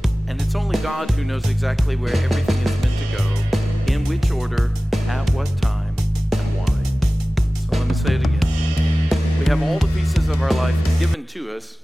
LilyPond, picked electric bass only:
\new Staff \with { instrumentName = "Picked electric bass" } { \clef bass \time 4/4 \key aes \major \tempo 4 = 86 aes,,8 aes,,8. r16 aes,,8 aes,,8 aes,,8 f,,8 ges,,8 | aes,,8 aes,,8 aes,,8 c,8 aes,,8 aes,,8 aes,,8 ges,,8 | aes,,8 aes,,8 aes,,8 c,8 aes,,8 aes,,8 aes,,8 des,8 | ees,8 ees,8 ees,8 ees8 ees,8 ees,8 ees,8 ees,8 | }